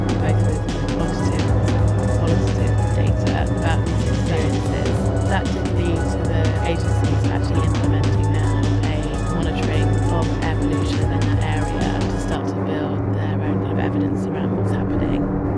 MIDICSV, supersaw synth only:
0, 0, Header, 1, 2, 480
1, 0, Start_track
1, 0, Key_signature, 4, "minor"
1, 0, Tempo, 397351
1, 1788, Time_signature, 4, 2, 24, 8
1, 14922, End_track
2, 0, Start_track
2, 0, Title_t, "Supersaw synth"
2, 0, Program_c, 0, 81
2, 0, Note_on_c, 0, 64, 90
2, 0, Note_on_c, 0, 71, 82
2, 0, Note_on_c, 0, 75, 81
2, 0, Note_on_c, 0, 78, 84
2, 0, Note_on_c, 0, 80, 100
2, 207, Note_off_c, 0, 64, 0
2, 207, Note_off_c, 0, 71, 0
2, 207, Note_off_c, 0, 75, 0
2, 207, Note_off_c, 0, 78, 0
2, 207, Note_off_c, 0, 80, 0
2, 238, Note_on_c, 0, 64, 105
2, 238, Note_on_c, 0, 78, 95
2, 238, Note_on_c, 0, 80, 108
2, 239, Note_on_c, 0, 71, 93
2, 239, Note_on_c, 0, 75, 96
2, 561, Note_off_c, 0, 64, 0
2, 561, Note_off_c, 0, 71, 0
2, 561, Note_off_c, 0, 75, 0
2, 561, Note_off_c, 0, 78, 0
2, 561, Note_off_c, 0, 80, 0
2, 588, Note_on_c, 0, 64, 80
2, 588, Note_on_c, 0, 71, 77
2, 588, Note_on_c, 0, 75, 73
2, 588, Note_on_c, 0, 78, 72
2, 588, Note_on_c, 0, 80, 92
2, 795, Note_off_c, 0, 64, 0
2, 795, Note_off_c, 0, 71, 0
2, 795, Note_off_c, 0, 75, 0
2, 795, Note_off_c, 0, 78, 0
2, 795, Note_off_c, 0, 80, 0
2, 827, Note_on_c, 0, 64, 79
2, 827, Note_on_c, 0, 71, 70
2, 827, Note_on_c, 0, 75, 73
2, 827, Note_on_c, 0, 78, 70
2, 827, Note_on_c, 0, 80, 87
2, 989, Note_off_c, 0, 64, 0
2, 989, Note_off_c, 0, 71, 0
2, 989, Note_off_c, 0, 75, 0
2, 989, Note_off_c, 0, 78, 0
2, 989, Note_off_c, 0, 80, 0
2, 1199, Note_on_c, 0, 64, 80
2, 1199, Note_on_c, 0, 71, 74
2, 1199, Note_on_c, 0, 75, 75
2, 1199, Note_on_c, 0, 78, 75
2, 1199, Note_on_c, 0, 80, 89
2, 1407, Note_off_c, 0, 64, 0
2, 1407, Note_off_c, 0, 71, 0
2, 1407, Note_off_c, 0, 75, 0
2, 1407, Note_off_c, 0, 78, 0
2, 1407, Note_off_c, 0, 80, 0
2, 1438, Note_on_c, 0, 64, 82
2, 1438, Note_on_c, 0, 71, 80
2, 1439, Note_on_c, 0, 75, 76
2, 1439, Note_on_c, 0, 78, 80
2, 1439, Note_on_c, 0, 80, 95
2, 1762, Note_off_c, 0, 64, 0
2, 1762, Note_off_c, 0, 71, 0
2, 1762, Note_off_c, 0, 75, 0
2, 1762, Note_off_c, 0, 78, 0
2, 1762, Note_off_c, 0, 80, 0
2, 1788, Note_on_c, 0, 59, 90
2, 1788, Note_on_c, 0, 71, 80
2, 1788, Note_on_c, 0, 73, 84
2, 1788, Note_on_c, 0, 75, 83
2, 1788, Note_on_c, 0, 81, 98
2, 2127, Note_off_c, 0, 59, 0
2, 2127, Note_off_c, 0, 71, 0
2, 2127, Note_off_c, 0, 73, 0
2, 2127, Note_off_c, 0, 75, 0
2, 2127, Note_off_c, 0, 81, 0
2, 2159, Note_on_c, 0, 59, 103
2, 2159, Note_on_c, 0, 71, 96
2, 2159, Note_on_c, 0, 73, 94
2, 2159, Note_on_c, 0, 75, 92
2, 2159, Note_on_c, 0, 81, 115
2, 2481, Note_off_c, 0, 59, 0
2, 2482, Note_off_c, 0, 71, 0
2, 2482, Note_off_c, 0, 73, 0
2, 2482, Note_off_c, 0, 75, 0
2, 2482, Note_off_c, 0, 81, 0
2, 2508, Note_on_c, 0, 59, 81
2, 2508, Note_on_c, 0, 71, 76
2, 2508, Note_on_c, 0, 73, 75
2, 2508, Note_on_c, 0, 75, 77
2, 2508, Note_on_c, 0, 81, 89
2, 2715, Note_off_c, 0, 59, 0
2, 2715, Note_off_c, 0, 71, 0
2, 2715, Note_off_c, 0, 73, 0
2, 2715, Note_off_c, 0, 75, 0
2, 2715, Note_off_c, 0, 81, 0
2, 2748, Note_on_c, 0, 59, 78
2, 2748, Note_on_c, 0, 71, 73
2, 2748, Note_on_c, 0, 73, 73
2, 2748, Note_on_c, 0, 75, 74
2, 2748, Note_on_c, 0, 81, 87
2, 2909, Note_off_c, 0, 59, 0
2, 2909, Note_off_c, 0, 71, 0
2, 2909, Note_off_c, 0, 73, 0
2, 2909, Note_off_c, 0, 75, 0
2, 2909, Note_off_c, 0, 81, 0
2, 3119, Note_on_c, 0, 59, 81
2, 3119, Note_on_c, 0, 71, 75
2, 3119, Note_on_c, 0, 73, 75
2, 3119, Note_on_c, 0, 75, 74
2, 3119, Note_on_c, 0, 81, 90
2, 3327, Note_off_c, 0, 59, 0
2, 3327, Note_off_c, 0, 71, 0
2, 3327, Note_off_c, 0, 73, 0
2, 3327, Note_off_c, 0, 75, 0
2, 3327, Note_off_c, 0, 81, 0
2, 3358, Note_on_c, 0, 59, 85
2, 3358, Note_on_c, 0, 71, 78
2, 3358, Note_on_c, 0, 73, 79
2, 3358, Note_on_c, 0, 75, 77
2, 3358, Note_on_c, 0, 81, 98
2, 3681, Note_off_c, 0, 59, 0
2, 3681, Note_off_c, 0, 73, 0
2, 3681, Note_off_c, 0, 75, 0
2, 3681, Note_off_c, 0, 81, 0
2, 3682, Note_off_c, 0, 71, 0
2, 3707, Note_on_c, 0, 59, 89
2, 3707, Note_on_c, 0, 71, 84
2, 3707, Note_on_c, 0, 73, 82
2, 3707, Note_on_c, 0, 75, 83
2, 3707, Note_on_c, 0, 81, 100
2, 4046, Note_off_c, 0, 75, 0
2, 4047, Note_off_c, 0, 59, 0
2, 4047, Note_off_c, 0, 71, 0
2, 4047, Note_off_c, 0, 73, 0
2, 4047, Note_off_c, 0, 81, 0
2, 4078, Note_on_c, 0, 59, 103
2, 4078, Note_on_c, 0, 71, 97
2, 4078, Note_on_c, 0, 73, 93
2, 4078, Note_on_c, 0, 75, 91
2, 4078, Note_on_c, 0, 81, 117
2, 4401, Note_off_c, 0, 59, 0
2, 4401, Note_off_c, 0, 71, 0
2, 4401, Note_off_c, 0, 73, 0
2, 4401, Note_off_c, 0, 75, 0
2, 4401, Note_off_c, 0, 81, 0
2, 4427, Note_on_c, 0, 59, 80
2, 4427, Note_on_c, 0, 71, 72
2, 4427, Note_on_c, 0, 73, 74
2, 4427, Note_on_c, 0, 75, 74
2, 4427, Note_on_c, 0, 81, 90
2, 4634, Note_off_c, 0, 81, 0
2, 4635, Note_off_c, 0, 59, 0
2, 4635, Note_off_c, 0, 71, 0
2, 4635, Note_off_c, 0, 73, 0
2, 4635, Note_off_c, 0, 75, 0
2, 4667, Note_on_c, 0, 59, 79
2, 4667, Note_on_c, 0, 71, 71
2, 4667, Note_on_c, 0, 73, 75
2, 4667, Note_on_c, 0, 75, 74
2, 4667, Note_on_c, 0, 81, 88
2, 4829, Note_off_c, 0, 59, 0
2, 4829, Note_off_c, 0, 71, 0
2, 4829, Note_off_c, 0, 73, 0
2, 4829, Note_off_c, 0, 75, 0
2, 4829, Note_off_c, 0, 81, 0
2, 4907, Note_on_c, 0, 59, 82
2, 4907, Note_on_c, 0, 71, 73
2, 4907, Note_on_c, 0, 73, 76
2, 4907, Note_on_c, 0, 75, 72
2, 4907, Note_on_c, 0, 80, 85
2, 5153, Note_off_c, 0, 59, 0
2, 5153, Note_off_c, 0, 71, 0
2, 5153, Note_off_c, 0, 73, 0
2, 5153, Note_off_c, 0, 75, 0
2, 5153, Note_off_c, 0, 80, 0
2, 5278, Note_on_c, 0, 59, 95
2, 5278, Note_on_c, 0, 71, 90
2, 5278, Note_on_c, 0, 73, 87
2, 5278, Note_on_c, 0, 75, 89
2, 5278, Note_on_c, 0, 83, 108
2, 5601, Note_off_c, 0, 59, 0
2, 5601, Note_off_c, 0, 71, 0
2, 5601, Note_off_c, 0, 73, 0
2, 5601, Note_off_c, 0, 75, 0
2, 5601, Note_off_c, 0, 83, 0
2, 5627, Note_on_c, 0, 61, 91
2, 5627, Note_on_c, 0, 68, 79
2, 5627, Note_on_c, 0, 71, 83
2, 5627, Note_on_c, 0, 76, 84
2, 5627, Note_on_c, 0, 78, 99
2, 5628, Note_on_c, 0, 75, 81
2, 5967, Note_off_c, 0, 61, 0
2, 5967, Note_off_c, 0, 68, 0
2, 5967, Note_off_c, 0, 71, 0
2, 5967, Note_off_c, 0, 75, 0
2, 5967, Note_off_c, 0, 76, 0
2, 5967, Note_off_c, 0, 78, 0
2, 5998, Note_on_c, 0, 61, 104
2, 5998, Note_on_c, 0, 68, 91
2, 5998, Note_on_c, 0, 71, 95
2, 5998, Note_on_c, 0, 75, 94
2, 5998, Note_on_c, 0, 76, 92
2, 5998, Note_on_c, 0, 78, 109
2, 6321, Note_off_c, 0, 61, 0
2, 6321, Note_off_c, 0, 68, 0
2, 6321, Note_off_c, 0, 71, 0
2, 6321, Note_off_c, 0, 75, 0
2, 6321, Note_off_c, 0, 76, 0
2, 6321, Note_off_c, 0, 78, 0
2, 6347, Note_on_c, 0, 61, 81
2, 6347, Note_on_c, 0, 68, 74
2, 6347, Note_on_c, 0, 71, 76
2, 6347, Note_on_c, 0, 75, 74
2, 6347, Note_on_c, 0, 76, 74
2, 6347, Note_on_c, 0, 78, 90
2, 6554, Note_off_c, 0, 61, 0
2, 6554, Note_off_c, 0, 71, 0
2, 6554, Note_off_c, 0, 75, 0
2, 6554, Note_off_c, 0, 76, 0
2, 6555, Note_off_c, 0, 68, 0
2, 6555, Note_off_c, 0, 78, 0
2, 6586, Note_on_c, 0, 71, 72
2, 6586, Note_on_c, 0, 75, 75
2, 6586, Note_on_c, 0, 76, 72
2, 6587, Note_on_c, 0, 61, 82
2, 6587, Note_on_c, 0, 68, 72
2, 6587, Note_on_c, 0, 78, 84
2, 6748, Note_off_c, 0, 61, 0
2, 6748, Note_off_c, 0, 68, 0
2, 6748, Note_off_c, 0, 71, 0
2, 6748, Note_off_c, 0, 75, 0
2, 6748, Note_off_c, 0, 76, 0
2, 6748, Note_off_c, 0, 78, 0
2, 6958, Note_on_c, 0, 61, 80
2, 6958, Note_on_c, 0, 68, 74
2, 6958, Note_on_c, 0, 71, 76
2, 6958, Note_on_c, 0, 75, 74
2, 6958, Note_on_c, 0, 76, 77
2, 6958, Note_on_c, 0, 78, 89
2, 7167, Note_off_c, 0, 61, 0
2, 7167, Note_off_c, 0, 68, 0
2, 7167, Note_off_c, 0, 71, 0
2, 7167, Note_off_c, 0, 75, 0
2, 7167, Note_off_c, 0, 76, 0
2, 7167, Note_off_c, 0, 78, 0
2, 7198, Note_on_c, 0, 61, 85
2, 7198, Note_on_c, 0, 68, 76
2, 7198, Note_on_c, 0, 71, 77
2, 7198, Note_on_c, 0, 75, 78
2, 7198, Note_on_c, 0, 76, 76
2, 7198, Note_on_c, 0, 78, 90
2, 7521, Note_off_c, 0, 61, 0
2, 7521, Note_off_c, 0, 68, 0
2, 7521, Note_off_c, 0, 71, 0
2, 7521, Note_off_c, 0, 75, 0
2, 7521, Note_off_c, 0, 76, 0
2, 7521, Note_off_c, 0, 78, 0
2, 7547, Note_on_c, 0, 75, 82
2, 7547, Note_on_c, 0, 78, 100
2, 7548, Note_on_c, 0, 61, 88
2, 7548, Note_on_c, 0, 68, 81
2, 7548, Note_on_c, 0, 71, 79
2, 7548, Note_on_c, 0, 76, 84
2, 7887, Note_off_c, 0, 61, 0
2, 7887, Note_off_c, 0, 68, 0
2, 7887, Note_off_c, 0, 71, 0
2, 7887, Note_off_c, 0, 75, 0
2, 7887, Note_off_c, 0, 76, 0
2, 7887, Note_off_c, 0, 78, 0
2, 7918, Note_on_c, 0, 61, 102
2, 7918, Note_on_c, 0, 68, 92
2, 7918, Note_on_c, 0, 71, 95
2, 7918, Note_on_c, 0, 75, 94
2, 7918, Note_on_c, 0, 76, 93
2, 7918, Note_on_c, 0, 78, 111
2, 8241, Note_off_c, 0, 61, 0
2, 8241, Note_off_c, 0, 68, 0
2, 8241, Note_off_c, 0, 71, 0
2, 8241, Note_off_c, 0, 75, 0
2, 8241, Note_off_c, 0, 76, 0
2, 8241, Note_off_c, 0, 78, 0
2, 8267, Note_on_c, 0, 75, 76
2, 8267, Note_on_c, 0, 76, 74
2, 8267, Note_on_c, 0, 78, 91
2, 8268, Note_on_c, 0, 61, 80
2, 8268, Note_on_c, 0, 68, 76
2, 8268, Note_on_c, 0, 71, 73
2, 8475, Note_off_c, 0, 61, 0
2, 8475, Note_off_c, 0, 68, 0
2, 8475, Note_off_c, 0, 71, 0
2, 8475, Note_off_c, 0, 75, 0
2, 8475, Note_off_c, 0, 76, 0
2, 8475, Note_off_c, 0, 78, 0
2, 8508, Note_on_c, 0, 61, 77
2, 8508, Note_on_c, 0, 68, 72
2, 8508, Note_on_c, 0, 71, 71
2, 8508, Note_on_c, 0, 75, 71
2, 8508, Note_on_c, 0, 76, 72
2, 8508, Note_on_c, 0, 78, 87
2, 8669, Note_off_c, 0, 61, 0
2, 8669, Note_off_c, 0, 68, 0
2, 8669, Note_off_c, 0, 71, 0
2, 8669, Note_off_c, 0, 75, 0
2, 8669, Note_off_c, 0, 76, 0
2, 8669, Note_off_c, 0, 78, 0
2, 8879, Note_on_c, 0, 61, 80
2, 8879, Note_on_c, 0, 68, 75
2, 8879, Note_on_c, 0, 71, 76
2, 8879, Note_on_c, 0, 75, 73
2, 8879, Note_on_c, 0, 76, 75
2, 8879, Note_on_c, 0, 78, 89
2, 9087, Note_off_c, 0, 61, 0
2, 9087, Note_off_c, 0, 68, 0
2, 9087, Note_off_c, 0, 71, 0
2, 9087, Note_off_c, 0, 75, 0
2, 9087, Note_off_c, 0, 76, 0
2, 9087, Note_off_c, 0, 78, 0
2, 9118, Note_on_c, 0, 76, 80
2, 9119, Note_on_c, 0, 66, 83
2, 9119, Note_on_c, 0, 73, 78
2, 9119, Note_on_c, 0, 80, 78
2, 9119, Note_on_c, 0, 81, 93
2, 9441, Note_off_c, 0, 73, 0
2, 9441, Note_off_c, 0, 76, 0
2, 9441, Note_off_c, 0, 81, 0
2, 9442, Note_off_c, 0, 66, 0
2, 9442, Note_off_c, 0, 80, 0
2, 9467, Note_on_c, 0, 76, 81
2, 9467, Note_on_c, 0, 80, 81
2, 9467, Note_on_c, 0, 81, 101
2, 9468, Note_on_c, 0, 66, 92
2, 9468, Note_on_c, 0, 73, 85
2, 9807, Note_off_c, 0, 66, 0
2, 9807, Note_off_c, 0, 73, 0
2, 9807, Note_off_c, 0, 76, 0
2, 9807, Note_off_c, 0, 80, 0
2, 9807, Note_off_c, 0, 81, 0
2, 9838, Note_on_c, 0, 66, 105
2, 9838, Note_on_c, 0, 73, 95
2, 9838, Note_on_c, 0, 76, 93
2, 9838, Note_on_c, 0, 80, 98
2, 9838, Note_on_c, 0, 81, 114
2, 10161, Note_off_c, 0, 66, 0
2, 10161, Note_off_c, 0, 73, 0
2, 10161, Note_off_c, 0, 76, 0
2, 10161, Note_off_c, 0, 80, 0
2, 10161, Note_off_c, 0, 81, 0
2, 10187, Note_on_c, 0, 66, 84
2, 10187, Note_on_c, 0, 73, 75
2, 10187, Note_on_c, 0, 76, 76
2, 10187, Note_on_c, 0, 80, 74
2, 10187, Note_on_c, 0, 81, 90
2, 10394, Note_off_c, 0, 66, 0
2, 10394, Note_off_c, 0, 73, 0
2, 10394, Note_off_c, 0, 76, 0
2, 10394, Note_off_c, 0, 80, 0
2, 10394, Note_off_c, 0, 81, 0
2, 10427, Note_on_c, 0, 66, 81
2, 10427, Note_on_c, 0, 73, 73
2, 10428, Note_on_c, 0, 76, 70
2, 10428, Note_on_c, 0, 80, 74
2, 10428, Note_on_c, 0, 81, 84
2, 10589, Note_off_c, 0, 66, 0
2, 10589, Note_off_c, 0, 73, 0
2, 10589, Note_off_c, 0, 76, 0
2, 10589, Note_off_c, 0, 80, 0
2, 10589, Note_off_c, 0, 81, 0
2, 10797, Note_on_c, 0, 66, 81
2, 10797, Note_on_c, 0, 80, 74
2, 10798, Note_on_c, 0, 73, 74
2, 10798, Note_on_c, 0, 76, 76
2, 10798, Note_on_c, 0, 81, 91
2, 11007, Note_off_c, 0, 66, 0
2, 11007, Note_off_c, 0, 73, 0
2, 11007, Note_off_c, 0, 76, 0
2, 11007, Note_off_c, 0, 80, 0
2, 11007, Note_off_c, 0, 81, 0
2, 11038, Note_on_c, 0, 66, 86
2, 11038, Note_on_c, 0, 73, 77
2, 11038, Note_on_c, 0, 76, 79
2, 11038, Note_on_c, 0, 80, 77
2, 11038, Note_on_c, 0, 81, 93
2, 11361, Note_off_c, 0, 66, 0
2, 11361, Note_off_c, 0, 73, 0
2, 11361, Note_off_c, 0, 76, 0
2, 11361, Note_off_c, 0, 80, 0
2, 11361, Note_off_c, 0, 81, 0
2, 11387, Note_on_c, 0, 66, 87
2, 11387, Note_on_c, 0, 73, 81
2, 11387, Note_on_c, 0, 76, 83
2, 11387, Note_on_c, 0, 80, 83
2, 11387, Note_on_c, 0, 81, 98
2, 11727, Note_off_c, 0, 66, 0
2, 11727, Note_off_c, 0, 73, 0
2, 11727, Note_off_c, 0, 76, 0
2, 11727, Note_off_c, 0, 80, 0
2, 11727, Note_off_c, 0, 81, 0
2, 11758, Note_on_c, 0, 66, 106
2, 11758, Note_on_c, 0, 73, 98
2, 11758, Note_on_c, 0, 76, 95
2, 11758, Note_on_c, 0, 80, 96
2, 11758, Note_on_c, 0, 81, 111
2, 12081, Note_off_c, 0, 66, 0
2, 12081, Note_off_c, 0, 73, 0
2, 12081, Note_off_c, 0, 76, 0
2, 12081, Note_off_c, 0, 80, 0
2, 12081, Note_off_c, 0, 81, 0
2, 12107, Note_on_c, 0, 66, 80
2, 12107, Note_on_c, 0, 73, 72
2, 12107, Note_on_c, 0, 76, 73
2, 12107, Note_on_c, 0, 80, 77
2, 12107, Note_on_c, 0, 81, 88
2, 12314, Note_off_c, 0, 66, 0
2, 12314, Note_off_c, 0, 73, 0
2, 12314, Note_off_c, 0, 80, 0
2, 12314, Note_off_c, 0, 81, 0
2, 12315, Note_off_c, 0, 76, 0
2, 12346, Note_on_c, 0, 73, 71
2, 12346, Note_on_c, 0, 80, 69
2, 12346, Note_on_c, 0, 81, 90
2, 12347, Note_on_c, 0, 66, 76
2, 12347, Note_on_c, 0, 76, 70
2, 12508, Note_off_c, 0, 66, 0
2, 12508, Note_off_c, 0, 73, 0
2, 12508, Note_off_c, 0, 80, 0
2, 12508, Note_off_c, 0, 81, 0
2, 12509, Note_off_c, 0, 76, 0
2, 12717, Note_on_c, 0, 80, 74
2, 12717, Note_on_c, 0, 81, 88
2, 12718, Note_on_c, 0, 66, 83
2, 12718, Note_on_c, 0, 73, 73
2, 12718, Note_on_c, 0, 76, 74
2, 12927, Note_off_c, 0, 66, 0
2, 12927, Note_off_c, 0, 73, 0
2, 12927, Note_off_c, 0, 76, 0
2, 12927, Note_off_c, 0, 80, 0
2, 12927, Note_off_c, 0, 81, 0
2, 12957, Note_on_c, 0, 66, 89
2, 12957, Note_on_c, 0, 73, 79
2, 12957, Note_on_c, 0, 76, 79
2, 12957, Note_on_c, 0, 80, 78
2, 12957, Note_on_c, 0, 81, 96
2, 13281, Note_off_c, 0, 66, 0
2, 13281, Note_off_c, 0, 73, 0
2, 13281, Note_off_c, 0, 76, 0
2, 13281, Note_off_c, 0, 80, 0
2, 13281, Note_off_c, 0, 81, 0
2, 13306, Note_on_c, 0, 64, 91
2, 13306, Note_on_c, 0, 75, 83
2, 13306, Note_on_c, 0, 78, 79
2, 13306, Note_on_c, 0, 80, 96
2, 13307, Note_on_c, 0, 71, 82
2, 13646, Note_off_c, 0, 64, 0
2, 13646, Note_off_c, 0, 80, 0
2, 13647, Note_off_c, 0, 71, 0
2, 13647, Note_off_c, 0, 75, 0
2, 13647, Note_off_c, 0, 78, 0
2, 13678, Note_on_c, 0, 64, 102
2, 13678, Note_on_c, 0, 71, 94
2, 13678, Note_on_c, 0, 75, 92
2, 13678, Note_on_c, 0, 78, 93
2, 13678, Note_on_c, 0, 80, 110
2, 14001, Note_off_c, 0, 64, 0
2, 14001, Note_off_c, 0, 71, 0
2, 14001, Note_off_c, 0, 75, 0
2, 14001, Note_off_c, 0, 78, 0
2, 14001, Note_off_c, 0, 80, 0
2, 14027, Note_on_c, 0, 64, 78
2, 14027, Note_on_c, 0, 71, 78
2, 14027, Note_on_c, 0, 75, 76
2, 14027, Note_on_c, 0, 78, 76
2, 14027, Note_on_c, 0, 80, 92
2, 14234, Note_off_c, 0, 80, 0
2, 14235, Note_off_c, 0, 64, 0
2, 14235, Note_off_c, 0, 71, 0
2, 14235, Note_off_c, 0, 75, 0
2, 14235, Note_off_c, 0, 78, 0
2, 14267, Note_on_c, 0, 64, 81
2, 14267, Note_on_c, 0, 71, 73
2, 14267, Note_on_c, 0, 75, 75
2, 14268, Note_on_c, 0, 78, 72
2, 14268, Note_on_c, 0, 80, 88
2, 14429, Note_off_c, 0, 64, 0
2, 14429, Note_off_c, 0, 71, 0
2, 14429, Note_off_c, 0, 75, 0
2, 14429, Note_off_c, 0, 78, 0
2, 14429, Note_off_c, 0, 80, 0
2, 14639, Note_on_c, 0, 64, 81
2, 14639, Note_on_c, 0, 71, 73
2, 14639, Note_on_c, 0, 75, 74
2, 14639, Note_on_c, 0, 78, 75
2, 14639, Note_on_c, 0, 80, 90
2, 14847, Note_off_c, 0, 64, 0
2, 14847, Note_off_c, 0, 71, 0
2, 14847, Note_off_c, 0, 75, 0
2, 14847, Note_off_c, 0, 78, 0
2, 14847, Note_off_c, 0, 80, 0
2, 14878, Note_on_c, 0, 64, 86
2, 14878, Note_on_c, 0, 71, 81
2, 14879, Note_on_c, 0, 75, 79
2, 14879, Note_on_c, 0, 78, 80
2, 14879, Note_on_c, 0, 80, 94
2, 14922, Note_off_c, 0, 64, 0
2, 14922, Note_off_c, 0, 71, 0
2, 14922, Note_off_c, 0, 75, 0
2, 14922, Note_off_c, 0, 78, 0
2, 14922, Note_off_c, 0, 80, 0
2, 14922, End_track
0, 0, End_of_file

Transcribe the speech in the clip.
both with kind of quantitative of like qualitative data about these experiences. That did lead to the agencies actually implementing now a monitoring of air pollution in that area to start to build their own kind of evidence around what's happening.